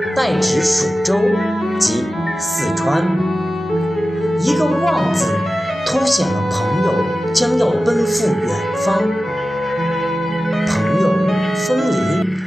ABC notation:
X:1
M:3/4
L:1/16
Q:1/4=59
K:F#dor
V:1 name="Viola"
A4 G E F D E4 | F2 A G A B c d c e d c | B4 A2 G2 A B c A | B4- B d c2 d2 e2 |]
V:2 name="Harp"
[F,,G,CE]2 F,2 G,2 C2 E,,2 [CE]2 | F,,2 E,2 A,2 C2 A2 C2 | F,,2 E,2 A,2 C2 G2 C2 | C,,2 E,2 G,2 D2 G2 D2 |]